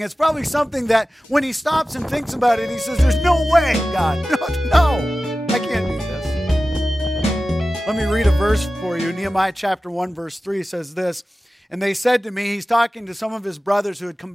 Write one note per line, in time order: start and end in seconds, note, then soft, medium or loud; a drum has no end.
1.24 closed hi-hat medium
1.98 closed hi-hat medium
2.49 2.98 C#5 medium
2.49 closed hi-hat soft
2.99 3.21 C#2 medium
2.99 3.41 D#4 medium
2.99 3.73 D#5 medium
2.99 kick medium
2.99 closed hi-hat medium
3.23 3.89 C#2 medium
3.23 closed hi-hat medium
3.49 3.70 D#4 medium
3.49 closed hi-hat medium
3.74 4.16 F#4 medium
3.74 4.21 C#5 medium
3.74 snare medium
3.74 closed hi-hat medium
3.98 4.21 E2 medium
3.98 closed hi-hat medium
4.23 4.45 G#4 medium
4.23 4.73 B4 medium
4.23 closed hi-hat medium
4.48 4.71 C#2 medium
4.48 4.71 G#4 medium
4.48 closed hi-hat medium
4.74 4.85 C#2 medium
4.74 5.16 D4 medium
4.74 5.23 A4 medium
4.74 kick loud
4.74 closed hi-hat medium
4.98 5.65 B2 medium
4.98 closed hi-hat medium
5.24 5.45 D4 medium
5.24 5.31 A4 medium
5.24 closed hi-hat medium
5.49 5.91 F#4 medium
5.49 5.96 C#5 medium
5.49 snare medium
5.49 closed hi-hat medium
5.74 5.85 F#2 medium
5.74 closed hi-hat soft
5.86 6.20 A1 medium
5.99 6.20 G#4 medium
5.99 6.46 D5 medium
5.99 closed hi-hat medium
6.25 6.36 C#2 medium
6.25 6.46 G#4 medium
6.25 closed hi-hat soft
6.37 6.48 F#2 medium
6.49 6.72 C#2 medium
6.49 6.91 D#4 medium
6.49 7.24 D#5 medium
6.49 kick medium
6.49 closed hi-hat medium
6.75 7.40 C#2 medium
6.75 closed hi-hat medium
6.99 7.20 D#4 medium
6.99 closed hi-hat medium
7.24 7.66 F#4 medium
7.24 7.60 C#5 medium
7.24 snare loud
7.24 closed hi-hat medium
7.49 7.71 E2 medium
7.49 closed hi-hat soft
7.61 8.08 E5 loud
7.74 7.95 G#4 medium
7.74 snare soft
7.74 closed hi-hat medium
7.99 8.22 C#2 medium
7.99 8.21 G#4 medium
7.99 closed hi-hat medium
8.12 8.24 D#5 medium
8.24 8.35 C#2 medium
8.24 8.66 D4 medium
8.24 9.45 C#5 medium
8.24 kick medium
8.24 closed hi-hat medium
8.49 9.15 B2 medium
8.49 kick medium
8.49 closed hi-hat medium
8.75 8.95 D4 medium
8.75 closed hi-hat medium
8.99 9.41 F#4 medium
8.99 snare loud
8.99 closed hi-hat medium
9.24 9.35 F#2 medium
9.24 closed hi-hat medium
9.36 9.69 A1 medium
9.49 9.71 G#4 medium
9.49 closed hi-hat medium
9.73 9.85 C#2 medium
9.73 9.95 G#4 medium
9.73 snare soft
9.73 closed hi-hat medium
9.87 9.98 F#2 medium